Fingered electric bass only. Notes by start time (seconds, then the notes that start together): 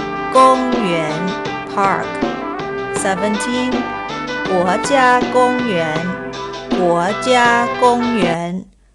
Already playing: D2
1.08 D2
1.45 C2
1.84 A1
2.21 D2
2.59 D2
2.77 B1
2.96 G1
3.52 G1
4.08 D2
4.45 G2
4.84 E2
5.21 B1
5.59 B1
5.96 C2
7.08 C2
7.45 B1
7.83 G1
8.21 C2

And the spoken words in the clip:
公园 park. Seventeen 国家公园国家公园